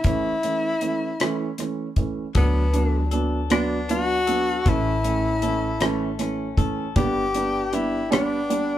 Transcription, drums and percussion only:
0.04 kick, closed hi-hat
0.43 closed hi-hat
0.81 closed hi-hat
1.20 cross-stick, closed hi-hat
1.58 cross-stick, closed hi-hat
1.96 kick, closed hi-hat
2.35 kick, closed hi-hat
2.74 closed hi-hat
3.11 closed hi-hat
3.50 cross-stick, closed hi-hat
3.89 closed hi-hat
4.27 closed hi-hat
4.66 kick, closed hi-hat
5.04 closed hi-hat
5.42 closed hi-hat
5.81 cross-stick, closed hi-hat
6.19 cross-stick, closed hi-hat
6.57 kick, closed hi-hat
6.96 kick, closed hi-hat
7.34 closed hi-hat
7.73 closed hi-hat
8.12 cross-stick, closed hi-hat
8.50 closed hi-hat

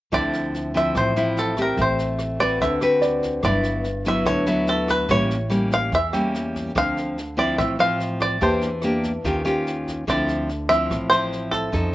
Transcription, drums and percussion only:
0.12 kick, cross-stick, snare
0.33 snare
0.54 snare
0.75 kick, snare
0.95 kick, cross-stick, snare
1.16 snare
1.37 snare
1.57 kick, cross-stick, snare
1.77 kick, snare
1.99 snare
2.19 cross-stick, snare
2.39 kick, snare
2.60 kick, snare
2.81 cross-stick, snare
3.01 snare
3.22 kick, snare
3.43 kick, cross-stick, snare
3.63 snare
3.84 snare
4.05 kick, snare
4.25 kick, cross-stick, snare
4.46 snare
4.67 snare
4.88 kick, cross-stick, snare
5.08 kick, snare
5.30 snare
5.50 cross-stick, snare
5.71 kick, snare
5.92 kick, snare
6.13 cross-stick, snare
6.34 snare
6.55 kick, snare
6.76 kick, cross-stick, snare
6.97 snare
7.18 snare
7.38 kick, snare
7.59 kick, cross-stick, snare
7.79 snare
8.00 snare
8.20 kick, cross-stick, snare
8.41 kick, snare
8.61 snare
8.82 cross-stick, snare
9.03 kick, snare
9.24 kick, snare
9.45 cross-stick, snare
9.66 snare
9.87 kick, snare
10.07 kick, cross-stick, snare
10.28 snare
10.49 snare
10.70 kick, snare
10.90 kick, cross-stick, snare
11.11 snare
11.32 snare
11.52 kick, cross-stick, snare
11.73 kick, snare

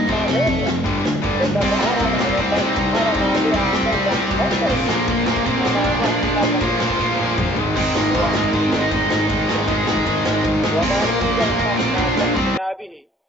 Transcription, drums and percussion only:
0.09 kick, crash
0.28 snare
0.47 kick, crash
0.67 snare
0.86 kick, crash
1.05 snare
1.23 kick, crash
1.43 snare
1.61 kick, crash
1.81 snare
2.00 kick, ride
2.19 snare
2.29 kick
2.37 kick, ride
2.57 snare
2.76 kick, ride
2.95 snare
3.14 kick, ride
3.35 snare
3.54 kick, ride
3.73 snare
3.83 kick
3.93 kick, ride
4.12 snare
4.31 kick, ride
4.51 snare
4.70 kick, crash
4.89 snare
5.08 kick, ride
5.26 snare
5.36 kick
5.46 kick, ride
5.65 snare
5.84 kick, ride
6.04 snare
6.23 kick, ride
6.43 snare
6.61 kick, ride
6.80 snare
6.90 kick
6.99 kick, snare
7.38 kick, mid tom
7.56 floor tom
7.77 kick, crash
7.95 snare
8.14 kick, ride
8.34 snare
8.44 kick
8.53 kick, ride
8.73 snare
8.91 kick, ride
9.11 snare
9.29 kick, ride
9.49 snare
9.68 kick, ride
9.87 snare
9.97 kick
10.06 kick, ride
10.26 snare
10.44 kick, ride
10.64 snare
10.83 kick, crash
11.02 snare
11.21 kick, ride
11.41 snare
11.50 kick
11.59 kick, ride
11.79 snare
11.98 kick, ride
12.17 snare
12.36 kick, snare

